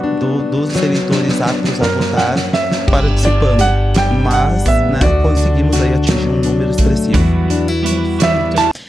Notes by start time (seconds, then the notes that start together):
Already playing: G3 B3 F#4
0.04 D4
0.21 B3
0.39 D4
0.57 B3
0.75 F#3, snare
0.93 B3, snare
1.10 D4, snare
1.28 B3, snare
1.46 D4, snare
1.64 B3, snare
1.80 F#2 A#4, snare
1.99 A#3, snare
2.17 C#4 F#5, snare
2.35 A#3, snare
2.52 C#4 E5, snare
2.70 A#3, snare
2.87 G1 G2 G4, kick, crash
3.23 D4 D5, closed hi-hat
3.59 G4 F#5, closed hi-hat
3.94 G3 G5, snare, closed hi-hat
4.30 D4 F#5, closed hi-hat
4.66 A1 B3 E5, kick, closed hi-hat
5.01 D2 D3 F#4 D5, kick, closed hi-hat
5.37 D4, closed hi-hat
5.72 F#4, snare, closed hi-hat
6.07 F#3, snare, closed hi-hat
6.43 D4, closed hi-hat
6.78 B1 A3, kick, closed hi-hat
7.13 E2 E3 G3 B3 E4 F#4, kick, closed hi-hat
7.48 B3 D4 E4 F#4, closed hi-hat
7.68 E4
7.83 G3 B3 E4 F#4, closed hi-hat
8.19 E3 G3 B3 E4 F#4, snare, closed hi-hat
8.23 E5
8.54 G3 B3 E4 F#4, snare, closed hi-hat
8.58 A5